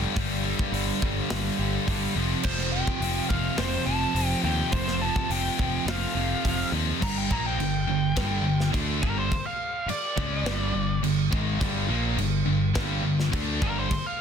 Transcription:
Already playing: G2 D3 G3
0.15 G1 G2 D3 G3, kick, open hi-hat
0.44 G2 D3 G3
0.59 kick
0.72 G1 G2 D3 G3, open hi-hat
1.01 G1 G2 D3 G3, kick
1.30 G1 G2 D3 G3, snare, open hi-hat
1.59 G1 G2 D3 G3
1.63 G2
1.86 G1 G2 D3 G3, kick, open hi-hat
2.15 F1 F2 C3 F3
2.43 F1 F2 C3 F3 C5, kick, crash
2.58 snare
2.72 F2 C3 F3 G5
2.87 kick
3.00 F1 F2 C3 F3, open hi-hat
3.29 F1 F2 C3 F3 F5, kick
3.57 F1 F2 C3 F3 C5, snare, open hi-hat
3.86 F1 F2 C3 F3 A5
4.15 F1 F2 C3 F3, open hi-hat
4.28 G5
4.43 D#2 F2 C3 F3 G5
4.72 F1 F2 C3 F3 C5, kick, open hi-hat
4.88 snare
5.01 F2 C3 F3 A5
5.16 kick
5.30 F1 F2 C3 F3 G5, open hi-hat
5.59 F1 F2 C3 F3, kick
5.86 F1 F2 C3 F3 F5, snare, open hi-hat
6.15 F1 F2 C3 F3
6.45 F1 F2 C3 F3, kick, open hi-hat
6.72 D#2 F2 C3 F3
7.01 G1 G2 D3 G3 A#5, kick, crash
7.18 G5
7.30 A#1 A#2 F3 A#3 A#5, kick
7.46 G5
7.58 G1 G2 D3 G5, crash
7.87 G1 G2 D3
8.16 G1 G2 D3 G3, kick, snare, crash
8.42 G1 G2 D3
8.60 snare
8.73 D2 D3 A3 D4, kick, crash
9.02 G1 G2 D3 G3 A#4, kick
9.18 C5
9.32 kick, crash
9.46 F5
9.86 D5, muted picked electric bass stroke, muted overdriven electric guitar stroke, muted distorted electric guitar stroke, crash
10.17 C#2 C#3 G#3 C#4, kick
10.43 G1 G2 D3 G3, snare, crash
10.73 G1 G2 D3
11.03 G1 G2 D3, crash
11.32 G#1 G#2 D#3 G#3, kick
11.60 G1 G2 D3 G3, kick, crash
11.89 A#1 A#2 F3 A#3
12.16 G1 G2 D3, crash
12.46 G1 G2 D3
12.75 G2 D3 G3, kick, snare, crash
13.03 G1 G2 D3
13.20 snare
13.32 D2 D3 A3 D4, kick, crash
13.61 G1 G2 D3 G3 A#4, kick
13.78 C5
13.91 kick, crash
14.06 F5

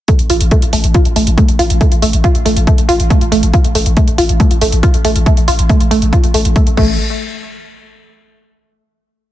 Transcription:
0.08 A3, kick, closed hi-hat
0.19 A1, closed hi-hat
0.30 A1 F4, open hi-hat
0.41 A1, closed hi-hat
0.51 A3, kick, closed hi-hat
0.62 A1, closed hi-hat
0.73 A1 A3, open hi-hat
0.84 A1, closed hi-hat
0.94 F4, kick, closed hi-hat
1.05 A1, closed hi-hat
1.16 A1 A3, open hi-hat
1.27 A1, closed hi-hat
1.38 A3, kick, closed hi-hat
1.48 A1, closed hi-hat
1.59 A1 F4, open hi-hat
1.70 A1, closed hi-hat
1.81 A3, kick, closed hi-hat
1.92 A1, closed hi-hat
2.02 A1 A3, open hi-hat
2.13 A1, closed hi-hat
2.24 F4, kick, closed hi-hat
2.35 A1, closed hi-hat
2.46 A1 A3, open hi-hat
2.56 A1, closed hi-hat
2.67 A3, kick, closed hi-hat
2.78 A1, closed hi-hat
2.89 A1 F4, open hi-hat
3.00 A1, closed hi-hat
3.10 A3, kick, closed hi-hat
3.21 A1, closed hi-hat
3.32 A1 A3, open hi-hat
3.43 A1, closed hi-hat
3.54 F4, kick, closed hi-hat
3.64 A1, closed hi-hat
3.75 A1 A3, open hi-hat
3.86 A1, closed hi-hat
3.97 A3, kick, closed hi-hat
4.08 A1, closed hi-hat
4.18 A1 F4, open hi-hat
4.29 A1, closed hi-hat
4.40 A3, kick, closed hi-hat
4.51 A1, closed hi-hat
4.61 A1 A3, open hi-hat
4.72 A1, closed hi-hat
4.83 F4, kick, closed hi-hat
4.94 A1, closed hi-hat
5.05 A1 A3, open hi-hat
5.16 A1, closed hi-hat
5.26 A3, kick, closed hi-hat
5.37 A1, closed hi-hat
5.48 A1 F4, open hi-hat
5.59 A1, closed hi-hat
5.69 A3, kick, closed hi-hat
5.80 A1, closed hi-hat
5.91 A1 A3, open hi-hat
6.02 A1, closed hi-hat
6.13 F4, kick, closed hi-hat
6.24 A1, closed hi-hat
6.34 A1 A3, open hi-hat
6.45 A1, closed hi-hat
6.56 A3, kick, closed hi-hat
6.67 A1, closed hi-hat
6.77 A1 A3, kick, crash

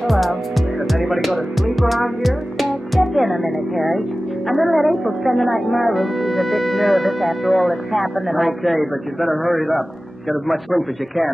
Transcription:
Already playing: B2 G#3 D#4 F#4 G#4 B4 D#5
0.10 D#5 F#5, kick, shaker
0.23 B4 D#5, closed hi-hat, shaker
0.43 G#4 B4, shaker
0.55 G3 B3 D4 E4 F#4, kick, closed hi-hat
0.90 kick, closed hi-hat
1.24 snare, closed hi-hat
1.57 kick, closed hi-hat
1.78 kick
1.92 closed hi-hat
2.25 kick, closed hi-hat
2.59 snare, closed hi-hat
2.91 G3 B3 D4 E4 G4, kick, closed hi-hat
3.24 G3 B3 D4 E4 F#4
4.28 C#5
4.60 D5
4.95 B3 D4 F#5
5.15 E4
5.28 G5
5.50 E4 G4
5.62 G4 B4 A5
5.84 B4 D5
5.89 F#3 G#3
5.96 B3 D#4 B4
6.03 F#4

